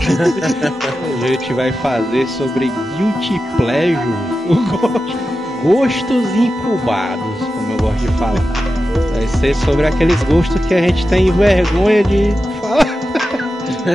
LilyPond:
<<
  \new Staff \with { instrumentName = "Pipe organ" } { \time 4/4 \key e \minor \tempo 4 = 155 << { b''1 | b''1~ | b''1~ | b''1~ |
b''1~ | b''1~ | b''1 | b''1~ |
b''1 | } \\ { <a' b'>1 | <g' e''>1~ | <g' e''>1 | <a' b'>1~ |
<a' b'>1 | <g' e''>1~ | <g' e''>1 | <a' b'>1~ |
<a' b'>1 | } >> }
  \new Staff \with { instrumentName = "Harp" } { \time 4/4 \key e \minor <b c'>8 b8 c'8 b4 b8 c'4 | b8 b8 e'8 b4 b8 e'4 | b8 b8 e'8 b4 b8 e'4 | b8 b8 c'8 b4 b8 c'4 |
b8 b8 c'8 b4 b8 c'4 | b8 b8 e'8 b4 b8 e'4 | b8 b8 e'8 b4 b8 e'4 | b8 b8 c'8 b4 b8 c'4 |
b8 b8 c'8 b4 b8 c'4 | }
  \new Staff \with { instrumentName = "808-style bass" } { \clef bass \time 4/4 \key e \minor r1 | r1 | r1 | r1 |
r1 | e,,8. e,,8. e,,4. e,,4 | e,,8. e,,4~ e,,16 b,16 e,,16 e,,4 r8 | a,,8. g,,8. a,,4 r8 a,,4 |
r1 | }
  \new DrumStaff \with { instrumentName = "Drums" } \drummode { \time 4/4 hh8 hho8 hh8 hh8 <hc hh>16 ss8. \tuplet 3/2 { hh16 hh16 hh16 hh16 r16 r16 } | r4 r4 r4 r4 | r4 r4 r4 r4 | r4 r4 r4 r4 |
r4 r4 r4 r4 | <hh bd>8 hho16 bd16 hh8 <hh bd ss>8 <hc hh>16 ss16 hh8 \tuplet 3/2 { <hh bd>16 hh16 hh16 hh16 hh16 hh16 } | <hh bd>8 <hh hho>16 <hc hh bd>16 hh8 <hh ss>8 <hc hh>16 ss16 bd8 \tuplet 3/2 { hh16 hh16 hh16 hh16 r16 r16 } | <hh bd>8 hho16 bd16 hh8 <hh bd ss>8 <hc hh>16 ss16 hh8 \tuplet 3/2 { <hh bd>16 hh16 hh16 hh16 hh16 hh16 } |
hh8 hho8 hh8 hh8 <hc hh>16 ss8. \tuplet 3/2 { hh16 hh16 hh16 hh16 r16 r16 } | }
>>